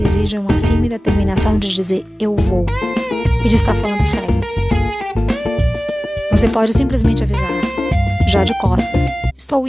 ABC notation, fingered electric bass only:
X:1
M:4/4
L:1/16
Q:1/4=103
K:Gm
V:1 name="Fingered electric bass" clef=bass
F,,,2 z F,,, F,,,2 z F,,,2 F,,,2 z4 z | G,,,3 z3 B,,,2 G,,,2 z D,, z G,, z _G,,, | G,,, z2 _A,,, z2 B,,, z4 G,,, z2 C,, =B,,, | C,,3 z3 G,,2 F,,2 z B,, z C, z =B,,, |]